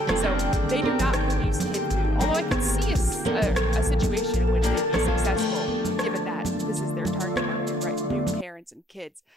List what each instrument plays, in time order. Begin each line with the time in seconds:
Already playing: ambient pad D3 A4 G5
0.07 sub bass F1, nylon-string guitar G3 D4 F4 A4, cross-stick, open hi-hat, high conga, low conga, cabasa
0.21 nylon-string guitar G3 A#3 C4 D4, kalimba F4
0.39 open hi-hat, cabasa
0.53 sub bass G#1, ambient pad A#3 C4, kalimba G#4, kick, open hi-hat, cabasa
0.69 open hi-hat, cabasa
0.82 nylon-string guitar C4 A#4 D5, kalimba G4, high conga
0.99 sub bass G#1, open hi-hat, low conga, cabasa
1.14 kalimba D#4, cross-stick, open hi-hat, cabasa
1.30 open hi-hat, cabasa
1.44 sub bass G#1, kalimba G#4, kick
1.60 open hi-hat, high conga, low conga, cabasa
1.74 kalimba G4, open hi-hat, cabasa
1.91 sub bass G#1, open hi-hat, cabasa
2.05 kalimba D#4
2.19 nylon-string guitar G3 C4 D4 A#4, open hi-hat, low conga, cabasa
2.35 kalimba G#4, open hi-hat, cabasa
2.51 sub bass G#1, kick, cross-stick, open hi-hat, high conga, cabasa
2.65 kalimba G4
2.82 open hi-hat, cabasa
2.95 sub bass A#1, kalimba F4, ambient pad A5, kick, open hi-hat, cabasa
3.12 open hi-hat, cabasa
3.25 nylon-string guitar F3 A#3 D4 A4, kalimba A#4, high conga
3.42 sub bass A#1, kick, open hi-hat, low conga, cabasa
3.56 kalimba A4, cross-stick, open hi-hat, cabasa
3.73 open hi-hat, cabasa
3.86 sub bass A#1, kalimba F4
4.02 kick, open hi-hat, high conga, low conga, cabasa
4.17 kalimba A#4, open hi-hat, cabasa
4.34 sub bass A#1, open hi-hat, cabasa
4.47 kalimba A4
4.62 nylon-string guitar F3 A#3 D4 G4, kalimba F4, open hi-hat, cabasa
4.77 kalimba A#4, open hi-hat, cabasa
4.93 sub bass A#1, nylon-string guitar F3 A#3 D4 A4, cross-stick, open hi-hat, high conga, low conga, cabasa
5.06 nylon-string guitar G3 D4 F4 A5, kalimba F5, kick
5.25 kalimba A4, open hi-hat, cabasa
5.35 ambient pad D3 A3 F4 D5, nylon-string guitar F3 A3 D4, crash, cabasa
5.40 nylon-string guitar G4
5.55 cabasa
5.68 high conga
5.85 low conga, cabasa
5.99 cross-stick, cabasa
6.16 cabasa
6.45 high conga, low conga, cabasa
6.60 cabasa
6.76 cabasa
7.05 low conga, cabasa
7.20 cabasa
7.36 cross-stick, high conga, cabasa
7.67 cabasa
7.81 ambient pad E4, cabasa
7.97 cabasa
8.10 high conga
8.27 low conga, cabasa